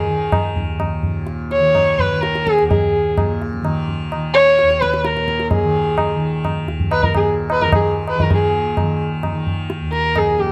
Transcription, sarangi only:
0, 0, Header, 1, 2, 480
1, 0, Start_track
1, 0, Tempo, 473186
1, 1284, Time_signature, 3, 2, 24, 8
1, 5594, Tempo, 464037
1, 10765, End_track
2, 0, Start_track
2, 0, Title_t, "Sarangi"
2, 0, Program_c, 0, 110
2, 0, Note_on_c, 0, 68, 73
2, 559, Note_off_c, 0, 68, 0
2, 1544, Note_on_c, 0, 73, 103
2, 2023, Note_on_c, 0, 71, 88
2, 2038, Note_off_c, 0, 73, 0
2, 2246, Note_on_c, 0, 70, 87
2, 2262, Note_off_c, 0, 71, 0
2, 2561, Note_off_c, 0, 70, 0
2, 2561, Note_on_c, 0, 68, 87
2, 2719, Note_off_c, 0, 68, 0
2, 2725, Note_on_c, 0, 68, 75
2, 3405, Note_off_c, 0, 68, 0
2, 4401, Note_on_c, 0, 73, 111
2, 4873, Note_on_c, 0, 71, 91
2, 4888, Note_off_c, 0, 73, 0
2, 5126, Note_on_c, 0, 70, 87
2, 5142, Note_off_c, 0, 71, 0
2, 5598, Note_off_c, 0, 70, 0
2, 5606, Note_on_c, 0, 68, 80
2, 6285, Note_off_c, 0, 68, 0
2, 7044, Note_on_c, 0, 71, 95
2, 7168, Note_on_c, 0, 70, 85
2, 7184, Note_off_c, 0, 71, 0
2, 7287, Note_off_c, 0, 70, 0
2, 7297, Note_on_c, 0, 68, 74
2, 7403, Note_off_c, 0, 68, 0
2, 7670, Note_on_c, 0, 71, 83
2, 7773, Note_on_c, 0, 70, 82
2, 7788, Note_off_c, 0, 71, 0
2, 7890, Note_off_c, 0, 70, 0
2, 7904, Note_on_c, 0, 68, 67
2, 8007, Note_off_c, 0, 68, 0
2, 8266, Note_on_c, 0, 71, 85
2, 8396, Note_on_c, 0, 70, 85
2, 8411, Note_off_c, 0, 71, 0
2, 8501, Note_off_c, 0, 70, 0
2, 8521, Note_on_c, 0, 68, 76
2, 9180, Note_off_c, 0, 68, 0
2, 10159, Note_on_c, 0, 70, 93
2, 10419, Note_on_c, 0, 68, 85
2, 10434, Note_off_c, 0, 70, 0
2, 10646, Note_on_c, 0, 67, 84
2, 10662, Note_off_c, 0, 68, 0
2, 10765, Note_off_c, 0, 67, 0
2, 10765, End_track
0, 0, End_of_file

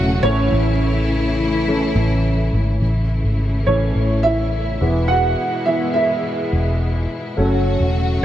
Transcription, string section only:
0, 0, Header, 1, 2, 480
1, 0, Start_track
1, 0, Key_signature, 3, "major"
1, 0, Tempo, 570776
1, 446, Time_signature, 4, 2, 24, 8
1, 6937, End_track
2, 0, Start_track
2, 0, Title_t, "String section"
2, 0, Program_c, 0, 48
2, 0, Note_on_c, 0, 49, 77
2, 0, Note_on_c, 0, 54, 66
2, 0, Note_on_c, 0, 57, 66
2, 0, Note_on_c, 0, 66, 94
2, 189, Note_off_c, 0, 54, 0
2, 189, Note_off_c, 0, 66, 0
2, 212, Note_on_c, 0, 52, 80
2, 215, Note_on_c, 0, 64, 90
2, 2334, Note_off_c, 0, 49, 0
2, 2335, Note_off_c, 0, 57, 0
2, 2347, Note_off_c, 0, 52, 0
2, 2349, Note_off_c, 0, 64, 0
2, 2371, Note_on_c, 0, 49, 64
2, 2372, Note_on_c, 0, 57, 59
2, 2374, Note_on_c, 0, 64, 64
2, 2375, Note_on_c, 0, 52, 61
2, 4032, Note_off_c, 0, 49, 0
2, 4033, Note_off_c, 0, 57, 0
2, 4034, Note_off_c, 0, 52, 0
2, 4051, Note_on_c, 0, 52, 65
2, 4053, Note_on_c, 0, 56, 69
2, 4054, Note_on_c, 0, 47, 72
2, 6177, Note_off_c, 0, 64, 0
2, 6188, Note_off_c, 0, 52, 0
2, 6188, Note_off_c, 0, 56, 0
2, 6189, Note_off_c, 0, 47, 0
2, 6204, Note_on_c, 0, 66, 84
2, 6206, Note_on_c, 0, 49, 64
2, 6207, Note_on_c, 0, 57, 58
2, 6210, Note_on_c, 0, 54, 69
2, 6937, Note_off_c, 0, 49, 0
2, 6937, Note_off_c, 0, 54, 0
2, 6937, Note_off_c, 0, 57, 0
2, 6937, Note_off_c, 0, 66, 0
2, 6937, End_track
0, 0, End_of_file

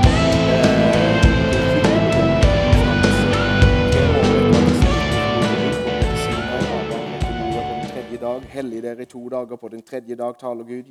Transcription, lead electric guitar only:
0, 0, Header, 1, 2, 480
1, 0, Start_track
1, 0, Tempo, 598802
1, 35, Time_signature, 4, 2, 24, 8
1, 7671, End_track
2, 0, Start_track
2, 0, Title_t, "Lead electric guitar"
2, 0, Program_c, 0, 29
2, 55, Note_on_c, 0, 76, 102
2, 767, Note_on_c, 0, 72, 94
2, 782, Note_off_c, 0, 76, 0
2, 1490, Note_on_c, 0, 76, 94
2, 1496, Note_off_c, 0, 72, 0
2, 1955, Note_off_c, 0, 76, 0
2, 1958, Note_on_c, 0, 74, 93
2, 2198, Note_off_c, 0, 74, 0
2, 2198, Note_on_c, 0, 71, 87
2, 2668, Note_off_c, 0, 71, 0
2, 2678, Note_on_c, 0, 71, 76
2, 3311, Note_off_c, 0, 71, 0
2, 3311, Note_on_c, 0, 69, 76
2, 3596, Note_off_c, 0, 69, 0
2, 3895, Note_on_c, 0, 74, 103
2, 4368, Note_on_c, 0, 71, 87
2, 4371, Note_off_c, 0, 74, 0
2, 4837, Note_off_c, 0, 71, 0
2, 4841, Note_on_c, 0, 69, 85
2, 5073, Note_off_c, 0, 69, 0
2, 5076, Note_on_c, 0, 71, 67
2, 5421, Note_off_c, 0, 71, 0
2, 5421, Note_on_c, 0, 69, 67
2, 5518, Note_off_c, 0, 69, 0
2, 5803, Note_on_c, 0, 78, 100
2, 6290, Note_off_c, 0, 78, 0
2, 6295, Note_on_c, 0, 74, 75
2, 6510, Note_off_c, 0, 74, 0
2, 6520, Note_on_c, 0, 74, 68
2, 7207, Note_off_c, 0, 74, 0
2, 7671, End_track
0, 0, End_of_file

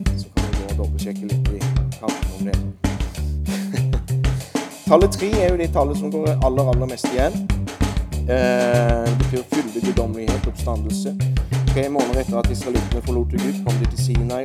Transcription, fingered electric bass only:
0, 0, Header, 1, 3, 480
1, 0, Start_track
1, 0, Tempo, 619195
1, 52, Time_signature, 4, 2, 24, 8
1, 11145, End_track
2, 0, Start_track
2, 0, Title_t, "Fingered electric bass"
2, 0, Program_c, 0, 33
2, 47, Note_on_c, 0, 43, 94
2, 156, Note_off_c, 0, 43, 0
2, 285, Note_on_c, 0, 43, 99
2, 395, Note_off_c, 0, 43, 0
2, 544, Note_on_c, 0, 38, 94
2, 747, Note_off_c, 0, 38, 0
2, 781, Note_on_c, 0, 55, 76
2, 985, Note_off_c, 0, 55, 0
2, 1018, Note_on_c, 0, 48, 97
2, 1122, Note_off_c, 0, 48, 0
2, 1255, Note_on_c, 0, 48, 89
2, 1461, Note_off_c, 0, 48, 0
2, 1862, Note_on_c, 0, 55, 75
2, 1956, Note_off_c, 0, 55, 0
2, 1960, Note_on_c, 0, 43, 97
2, 2072, Note_off_c, 0, 43, 0
2, 2201, Note_on_c, 0, 43, 103
2, 2312, Note_off_c, 0, 43, 0
2, 2460, Note_on_c, 0, 38, 94
2, 2664, Note_off_c, 0, 38, 0
2, 2695, Note_on_c, 0, 55, 78
2, 2901, Note_off_c, 0, 55, 0
2, 2926, Note_on_c, 0, 48, 111
2, 3036, Note_off_c, 0, 48, 0
2, 3175, Note_on_c, 0, 48, 97
2, 3381, Note_off_c, 0, 48, 0
2, 3774, Note_on_c, 0, 55, 78
2, 3875, Note_off_c, 0, 55, 0
2, 3884, Note_on_c, 0, 43, 85
2, 3994, Note_off_c, 0, 43, 0
2, 4133, Note_on_c, 0, 43, 104
2, 4239, Note_off_c, 0, 43, 0
2, 4368, Note_on_c, 0, 38, 84
2, 4577, Note_off_c, 0, 38, 0
2, 4607, Note_on_c, 0, 55, 85
2, 4816, Note_off_c, 0, 55, 0
2, 4848, Note_on_c, 0, 48, 103
2, 4956, Note_off_c, 0, 48, 0
2, 5091, Note_on_c, 0, 48, 90
2, 5298, Note_off_c, 0, 48, 0
2, 5693, Note_on_c, 0, 55, 78
2, 5794, Note_off_c, 0, 55, 0
2, 5812, Note_on_c, 0, 43, 93
2, 5919, Note_off_c, 0, 43, 0
2, 6056, Note_on_c, 0, 43, 92
2, 6160, Note_off_c, 0, 43, 0
2, 6293, Note_on_c, 0, 38, 92
2, 6499, Note_off_c, 0, 38, 0
2, 6526, Note_on_c, 0, 55, 78
2, 6736, Note_off_c, 0, 55, 0
2, 6768, Note_on_c, 0, 48, 101
2, 6876, Note_off_c, 0, 48, 0
2, 7020, Note_on_c, 0, 48, 97
2, 7223, Note_off_c, 0, 48, 0
2, 7615, Note_on_c, 0, 55, 79
2, 7715, Note_off_c, 0, 55, 0
2, 7722, Note_on_c, 0, 43, 102
2, 7832, Note_off_c, 0, 43, 0
2, 7966, Note_on_c, 0, 43, 101
2, 8074, Note_off_c, 0, 43, 0
2, 8207, Note_on_c, 0, 38, 84
2, 8415, Note_off_c, 0, 38, 0
2, 8453, Note_on_c, 0, 55, 86
2, 8659, Note_off_c, 0, 55, 0
2, 8679, Note_on_c, 0, 48, 99
2, 8791, Note_off_c, 0, 48, 0
2, 8924, Note_on_c, 0, 48, 93
2, 9134, Note_off_c, 0, 48, 0
2, 9520, Note_on_c, 0, 55, 84
2, 9626, Note_off_c, 0, 55, 0
2, 9643, Note_on_c, 0, 43, 95
2, 9753, Note_off_c, 0, 43, 0
2, 9883, Note_on_c, 0, 43, 99
2, 9992, Note_off_c, 0, 43, 0
2, 10112, Note_on_c, 0, 38, 82
2, 10327, Note_off_c, 0, 38, 0
2, 10351, Note_on_c, 0, 55, 81
2, 10566, Note_off_c, 0, 55, 0
2, 10594, Note_on_c, 0, 48, 99
2, 10707, Note_off_c, 0, 48, 0
2, 10838, Note_on_c, 0, 48, 88
2, 11050, Note_off_c, 0, 48, 0
2, 11145, End_track
3, 0, Start_track
3, 0, Title_t, "Muted fingered electric bass strokes"
3, 3041, Note_on_c, 9, 29, 43
3, 3118, Note_off_c, 9, 29, 0
3, 6173, Note_on_c, 9, 29, 31
3, 6251, Note_off_c, 9, 29, 0
3, 6891, Note_on_c, 9, 29, 39
3, 6968, Note_off_c, 9, 29, 0
3, 11145, End_track
0, 0, End_of_file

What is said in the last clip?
Så kan du gå og dobbeltsjekke litt i kanten om det er sånn. tallet tre er jo det tallet som går aller, aller mest igjen. Eh, det betyr fylde, guddommelighet, oppstandelse. Tre måneder etter at israelittene forlot Gud, kom de til Sinai.